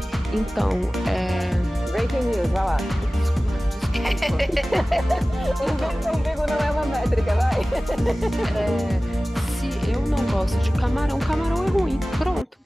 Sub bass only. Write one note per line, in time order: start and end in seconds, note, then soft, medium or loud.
0.13 0.23 D#1 medium
0.36 0.46 D#1 medium
0.60 0.79 A#1 loud
0.82 0.92 A#1 medium
1.06 1.25 A#1 loud
1.29 1.48 F2 medium
1.52 1.71 A#1 loud
1.75 1.84 A#1 loud
1.98 2.08 A#1 medium
2.21 2.31 A#1 medium
2.44 2.63 G1 loud
2.67 2.77 G1 medium
2.90 3.09 G1 loud
3.13 3.32 D2 medium
3.37 3.56 G1 loud
3.59 3.69 G1 loud
3.83 3.92 G1 medium
4.06 4.15 G1 medium
4.29 4.48 F1 loud
4.52 4.61 F1 medium
4.75 4.94 F1 loud
4.98 5.17 C2 medium
5.21 5.40 F1 loud
5.44 5.54 F1 loud
5.67 5.77 F1 medium
5.90 6.00 F1 medium
6.13 6.33 D#1 loud
6.36 6.46 D#1 medium
6.60 6.79 D#1 loud
6.83 7.02 A#1 medium
7.06 7.25 D#2 loud
7.29 7.48 D#2 medium
7.52 7.71 D#1 medium
7.75 7.94 D#1 loud
7.98 8.17 A#1 loud
8.21 8.31 A#1 medium
8.44 8.63 A#1 loud
8.67 8.86 F2 medium
8.90 9.09 A#1 loud
9.13 9.23 A#1 loud
9.36 9.46 A#1 medium
9.59 9.69 A#1 medium
9.83 10.02 G1 loud
10.06 10.15 G1 medium
10.29 10.48 G1 loud
10.52 10.71 D2 medium
10.75 10.94 G1 loud
10.98 11.08 G1 loud
11.21 11.31 G1 medium
11.44 11.54 G1 medium
11.67 11.86 F1 loud
11.90 12.00 F1 medium
12.13 12.33 F1 loud
12.36 12.42 C2 medium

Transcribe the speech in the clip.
Então, é. Breaking news, vai lá. Des... Ah, desculpa. o então, umbigo não é uma métrica, vai. é, se eu não gosto de camarão, camarão é ruim. Pronto.